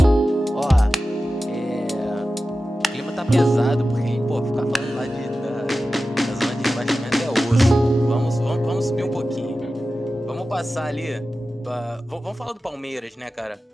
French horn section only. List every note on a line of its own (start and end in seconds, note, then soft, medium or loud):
0.00 3.29 F3 medium
0.00 3.29 G#3 medium
0.00 3.28 D#4 medium
3.32 7.44 C#3 medium
3.32 7.44 G#3 medium
3.32 7.44 A#3 medium
7.61 11.87 A#2 medium
7.61 11.87 C#3 medium
7.61 11.87 F3 medium
7.61 11.87 G#3 medium
7.61 11.87 C5 medium